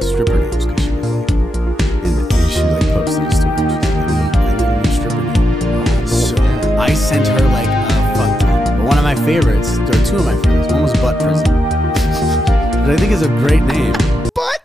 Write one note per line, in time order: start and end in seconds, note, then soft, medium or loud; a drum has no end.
0.00 0.19 F#1 loud
0.00 0.23 C#4 medium
0.00 0.23 F4 medium
0.00 0.11 F4 medium
0.00 0.23 F#4 medium
0.00 0.23 A#4 medium
0.00 0.52 A#4 medium
0.00 closed hi-hat medium
0.14 0.23 F#4 medium
0.27 0.45 A#1 loud
0.27 2.26 D4 medium
0.27 2.26 F4 medium
0.27 0.45 G4 medium
0.27 2.26 G#4 medium
0.27 2.26 A#4 medium
0.27 kick loud
0.27 closed hi-hat medium
0.52 0.70 A#1 medium
0.52 0.71 F4 medium
0.52 closed hi-hat medium
0.78 0.96 A#1 loud
0.78 0.96 D4 medium
0.78 kick loud
0.78 snare loud
0.78 closed hi-hat medium
1.03 1.21 A#2 loud
1.03 1.22 A#3 medium
1.03 open hi-hat medium
1.29 1.46 A#1 loud
1.29 1.47 D4 medium
1.29 kick loud
1.29 closed hi-hat medium
1.54 1.72 A#1 loud
1.54 closed hi-hat medium
1.67 1.76 F4 medium
1.79 1.97 A#1 loud
1.79 1.98 G4 medium
1.79 kick loud
1.79 snare loud
1.79 closed hi-hat medium
2.05 2.23 A#1 loud
2.05 2.14 F4 medium
2.05 open hi-hat medium
2.18 2.27 G4 medium
2.30 2.48 D#2 loud
2.30 4.32 D#3 medium
2.30 6.33 A#3 medium
2.30 4.30 A#3 medium
2.30 4.30 D#4 medium
2.30 2.49 G4 loud
2.30 4.32 G4 loud
2.30 4.30 G4 medium
2.30 4.30 A#4 medium
2.30 4.30 D#5 medium
2.30 3.08 D#5 loud
2.30 kick loud
2.30 closed hi-hat medium
2.30 crash loud
2.56 2.74 D#2 loud
2.56 2.74 F4 medium
2.56 closed hi-hat medium
2.81 2.99 D#2 loud
2.81 3.00 D#4 medium
2.81 kick loud
2.81 snare loud
2.81 closed hi-hat medium
3.07 3.24 D#3 loud
3.07 3.25 D4 medium
3.07 3.83 G5 loud
3.07 closed hi-hat medium
3.32 3.50 D#2 loud
3.32 3.50 D#4 loud
3.32 kick loud
3.32 closed hi-hat medium
3.57 3.75 D#2 loud
3.57 closed hi-hat medium
3.70 3.79 F4 medium
3.83 4.01 D#2 loud
3.83 4.01 G4 medium
3.83 4.35 G5 loud
3.83 kick loud
3.83 snare loud
3.83 closed hi-hat medium
4.08 4.26 D#2 loud
4.08 4.17 F4 medium
4.08 open hi-hat medium
4.21 4.30 G4 medium
4.34 4.52 A#1 loud
4.34 6.35 D3 medium
4.34 6.33 A#3 medium
4.34 6.33 D4 medium
4.34 6.33 F4 medium
4.34 6.35 F4 medium
4.34 4.52 G4 loud
4.34 6.33 A#4 medium
4.34 6.33 D5 medium
4.34 5.10 F5 loud
4.34 kick loud
4.34 closed hi-hat medium
4.59 4.77 A#1 loud
4.59 4.77 F4 medium
4.59 closed hi-hat medium
4.84 5.02 A#1 loud
4.84 5.03 D4 medium
4.84 kick loud
4.84 snare loud
4.84 closed hi-hat medium
5.10 5.28 A#2 loud
5.10 5.28 A#3 medium
5.10 closed hi-hat medium
5.35 5.53 A#1 loud
5.35 5.54 D4 loud
5.35 kick loud
5.35 closed hi-hat medium
5.61 5.79 A#1 loud
5.61 closed hi-hat medium
5.74 5.83 F4 medium
5.86 6.04 A#1 loud
5.86 6.05 G4 medium
5.86 kick loud
5.86 snare loud
5.86 closed hi-hat medium
6.12 6.29 A#1 loud
6.12 6.21 F4 medium
6.12 open hi-hat medium
6.24 6.34 G4 medium
6.37 6.55 G#1 loud
6.37 8.38 C3 medium
6.37 8.38 G#3 medium
6.37 8.36 C4 medium
6.37 8.38 D#4 loud
6.37 8.36 D#4 medium
6.37 6.55 G4 medium
6.37 8.36 G#4 medium
6.37 8.36 C5 medium
6.37 8.36 D#5 medium
6.37 7.40 D#5 loud
6.37 kick loud
6.37 closed hi-hat medium
6.62 6.80 G#1 loud
6.62 6.81 F4 medium
6.62 closed hi-hat medium
6.88 7.06 G#1 loud
6.88 7.06 D#4 medium
6.88 kick loud
6.88 snare loud
6.88 closed hi-hat medium
7.13 7.31 G#2 loud
7.13 7.32 C4 medium
7.13 closed hi-hat medium
7.39 7.57 G#1 loud
7.39 7.57 D#4 loud
7.39 7.89 G5 loud
7.39 kick loud
7.39 closed hi-hat medium
7.64 7.82 G#1 loud
7.64 closed hi-hat medium
7.77 7.86 F4 medium
7.89 8.07 G#1 loud
7.89 8.08 G4 medium
7.89 8.42 G5 loud
7.89 kick loud
7.89 snare loud
7.89 closed hi-hat medium
8.15 8.33 G#1 loud
8.15 8.24 F4 medium
8.15 open hi-hat medium
8.28 8.37 G4 medium
8.40 8.58 A#1 loud
8.40 10.42 D3 medium
8.40 10.40 A#3 medium
8.40 14.29 A#3 medium
8.40 10.40 D4 medium
8.40 10.40 F4 medium
8.40 10.42 F4 medium
8.40 8.59 G4 loud
8.40 10.40 A#4 medium
8.40 10.40 D5 medium
8.40 9.17 F5 loud
8.40 kick loud
8.40 closed hi-hat medium
8.66 8.84 A#1 loud
8.66 8.84 F4 medium
8.66 closed hi-hat medium
8.91 9.09 A#1 loud
8.91 9.10 D4 medium
8.91 kick loud
8.91 snare loud
8.91 closed hi-hat medium
9.17 9.35 A#2 loud
9.17 9.35 A#3 medium
9.17 closed hi-hat medium
9.42 9.60 A#1 loud
9.42 9.60 D4 loud
9.42 kick loud
9.42 closed hi-hat medium
9.68 9.85 A#1 loud
9.68 closed hi-hat medium
9.80 9.89 F4 medium
9.93 10.11 A#1 loud
9.93 10.11 G4 medium
9.93 kick loud
9.93 snare loud
9.93 closed hi-hat medium
10.18 10.36 A#1 loud
10.18 10.28 F4 medium
10.18 open hi-hat medium
10.31 10.40 G4 medium
10.44 10.62 D#2 loud
10.44 12.45 D#3 medium
10.44 12.43 A#3 medium
10.44 12.43 D#4 medium
10.44 10.62 G4 loud
10.44 12.43 G4 medium
10.44 12.45 G4 medium
10.44 12.43 A#4 medium
10.44 12.43 D#5 medium
10.44 11.47 D#5 loud
10.44 kick loud
10.44 closed hi-hat medium
10.69 10.87 D#2 loud
10.69 10.88 F4 medium
10.69 closed hi-hat medium
10.94 11.12 D#2 loud
10.94 11.13 D#4 medium
10.94 kick loud
10.94 snare loud
10.94 closed hi-hat medium
11.20 11.38 D#3 loud
11.20 11.39 D4 medium
11.20 closed hi-hat medium
11.45 11.63 D#2 loud
11.45 11.64 D#4 loud
11.45 11.96 G5 loud
11.45 kick loud
11.45 closed hi-hat medium
11.71 11.89 D#2 loud
11.71 closed hi-hat medium
11.84 11.93 F4 medium
11.96 12.14 D#2 loud
11.96 12.15 G4 medium
11.96 12.49 G5 loud
11.96 kick loud
11.96 snare loud
11.96 closed hi-hat medium
12.22 12.40 D#2 loud
12.22 12.31 F4 medium
12.22 open hi-hat medium
12.35 12.44 G4 medium
12.47 12.65 A#1 loud
12.47 14.29 D3 medium
12.47 14.29 A#3 medium
12.47 14.29 D4 medium
12.47 14.29 F4 medium
12.47 12.66 G4 loud
12.47 14.29 A#4 medium
12.47 14.29 D5 medium
12.47 13.24 F5 loud
12.47 kick loud
12.47 closed hi-hat medium
12.73 12.91 A#1 loud
12.73 12.91 F4 medium
12.73 closed hi-hat medium
12.98 13.16 A#1 loud
12.98 13.17 D4 medium
12.98 kick loud
12.98 snare loud
12.98 closed hi-hat medium
13.23 13.41 A#2 loud
13.23 13.42 A#3 medium
13.23 closed hi-hat medium
13.49 13.67 A#1 loud
13.49 13.67 D4 medium
13.49 kick loud
13.49 closed hi-hat medium
13.74 13.92 A#1 loud
13.74 closed hi-hat medium
13.87 13.96 F4 medium
14.00 14.18 A#1 loud
14.00 14.18 G4 medium
14.00 kick loud
14.00 snare loud
14.00 closed hi-hat medium
14.25 14.29 A#1 loud
14.25 14.29 F4 medium
14.25 open hi-hat medium